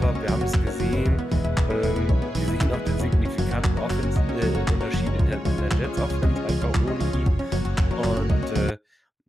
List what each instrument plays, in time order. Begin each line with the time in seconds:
Already playing: string machine F#4 A#4 C#5, sub drop
0.02 fingered electric bass C#2, synth arpeggio sound F#3, grand piano A#3 C#4 F#4 D#5, kick, closed hi-hat
0.15 synth arpeggio sound C#4, closed hi-hat
0.28 fingered electric bass C#2, synth arpeggio sound F#3, open hi-hat, high tom
0.41 fingered electric bass F#1, grand piano A#3 C#4 F#4 C#5, synth arpeggio sound F#4, closed hi-hat
0.54 fingered electric bass F#1, synth arpeggio sound F#3, kick, clap, closed hi-hat
0.67 grand piano A#3 C#4 F#4 C#5, synth arpeggio sound A#4, closed hi-hat
0.80 fingered electric bass F#1, synth arpeggio sound F#3, open hi-hat, high tom
0.93 fingered electric bass F#1, grand piano G#3 B3 E4 B4, synth arpeggio sound C#4, closed hi-hat
1.06 fingered electric bass E1, synth arpeggio sound E3, string machine E4 G#4 B4, kick, closed hi-hat
1.19 synth arpeggio sound B3, closed hi-hat
1.31 fingered electric bass E1, synth arpeggio sound E3, grand piano G#3 B3 E4 B4, kick, open hi-hat, high tom
1.44 fingered electric bass E1, synth arpeggio sound E4, closed hi-hat
1.57 fingered electric bass E1, synth arpeggio sound E3, kick, clap, closed hi-hat
1.70 grand piano G#3 B3 E4 B4, synth arpeggio sound G#4, closed hi-hat
1.83 fingered electric bass E1, synth arpeggio sound E3, open hi-hat
1.96 fingered electric bass E1, synth arpeggio sound B3, closed hi-hat
2.09 fingered electric bass B1, synth arpeggio sound E3, grand piano G#3 B3 E4 C#5, kick, closed hi-hat
2.22 synth arpeggio sound B3, closed hi-hat
2.35 fingered electric bass B1, synth arpeggio sound E3, open hi-hat
2.48 fingered electric bass E1, grand piano G#3 B3 E4 B4, synth arpeggio sound E4, closed hi-hat
2.61 fingered electric bass E1, synth arpeggio sound E3, kick, clap, closed hi-hat
2.74 grand piano G#3 B3 E4 B4, synth arpeggio sound G#4, closed hi-hat
2.87 fingered electric bass E1, synth arpeggio sound E3, open hi-hat
3.00 fingered electric bass E1, grand piano A#3 C#4 F#4 C#5, synth arpeggio sound B3, closed hi-hat
3.12 fingered electric bass F#1, synth arpeggio sound F#3, string machine F#4 A#4 C#5, kick, closed hi-hat
3.25 synth arpeggio sound C#4, closed hi-hat
3.38 fingered electric bass F#1, synth arpeggio sound F#3, grand piano A#3 C#4 F#4 C#5, open hi-hat, high tom
3.51 fingered electric bass F#1, synth arpeggio sound F#4, closed hi-hat
3.64 fingered electric bass F#1, synth arpeggio sound F#3, kick, clap, closed hi-hat
3.77 grand piano A#3 C#4 F#4 C#5, synth arpeggio sound A#4, closed hi-hat, high tom
3.90 fingered electric bass F#1, synth arpeggio sound F#3, clap, open hi-hat
4.03 fingered electric bass F#1, synth arpeggio sound C#4, closed hi-hat
4.16 fingered electric bass C#2, synth arpeggio sound F#3, grand piano A#3 C#4 F#4 D#5, kick, closed hi-hat
4.29 synth arpeggio sound C#4, closed hi-hat
4.42 fingered electric bass C#2, synth arpeggio sound F#3, open hi-hat, high tom
4.55 fingered electric bass F#1, grand piano A#3 C#4 F#4 C#5, synth arpeggio sound F#4, closed hi-hat
4.68 fingered electric bass F#1, synth arpeggio sound F#3, kick, clap, closed hi-hat
4.81 grand piano A#3 C#4 F#4 C#5, synth arpeggio sound A#4, closed hi-hat
4.94 fingered electric bass F#1, synth arpeggio sound F#3, open hi-hat, high tom
5.07 fingered electric bass F#1, grand piano G#3 C#4 F4 C#5, synth arpeggio sound C#4, closed hi-hat
5.19 fingered electric bass C#2, synth arpeggio sound F3, string machine F4 G#4, kick, closed hi-hat
5.32 synth arpeggio sound C#4, closed hi-hat
5.45 fingered electric bass C#2, synth arpeggio sound F3, grand piano G#3 C#4 F4 C#5, kick, open hi-hat, high tom
5.58 fingered electric bass C#2, synth arpeggio sound F4, closed hi-hat
5.71 fingered electric bass C#2, synth arpeggio sound F3, kick, clap, closed hi-hat
5.84 grand piano G#3 C#4 F4 C#5, synth arpeggio sound G#4, closed hi-hat
5.97 fingered electric bass C#2, synth arpeggio sound F3, open hi-hat
6.10 fingered electric bass C#2, synth arpeggio sound C#4, closed hi-hat
6.23 fingered electric bass C#2, synth arpeggio sound F3, grand piano G#3 C#4 F4 D#5, kick, closed hi-hat
6.36 synth arpeggio sound C#4, closed hi-hat
6.49 fingered electric bass C#2, synth arpeggio sound F3, open hi-hat
6.62 fingered electric bass C#2, synth arpeggio sound F4, closed hi-hat
6.75 fingered electric bass C#2, synth arpeggio sound F3, kick, clap, closed hi-hat
6.88 grand piano G#3 C#4 F4 D#5, synth arpeggio sound G#4, closed hi-hat
7.00 fingered electric bass C#2, synth arpeggio sound F3, open hi-hat
7.13 fingered electric bass C#2, synth arpeggio sound C#4, closed hi-hat
7.26 fingered electric bass F#1, synth arpeggio sound F#3, string machine F#4 A#4, kick, closed hi-hat
7.39 synth arpeggio sound C#4, closed hi-hat
7.52 fingered electric bass F#1, synth arpeggio sound F#3, grand piano A#3 C#4 F#4 C#5, open hi-hat, high tom
7.65 fingered electric bass F#1, synth arpeggio sound F#4, closed hi-hat
7.78 fingered electric bass F#1, synth arpeggio sound F#3, kick, clap, closed hi-hat
7.91 grand piano A#3 C#4 F#4 C#5, synth arpeggio sound A#4, closed hi-hat, high tom
8.04 fingered electric bass F#1, synth arpeggio sound F#3, clap, open hi-hat
8.17 fingered electric bass F#1, synth arpeggio sound C#4, closed hi-hat
8.30 fingered electric bass C#2, synth arpeggio sound F#3, grand piano A#3 C#4 F#4 D#5, kick, closed hi-hat
8.43 synth arpeggio sound C#4, closed hi-hat
8.56 fingered electric bass C#2, synth arpeggio sound F#3, open hi-hat, high tom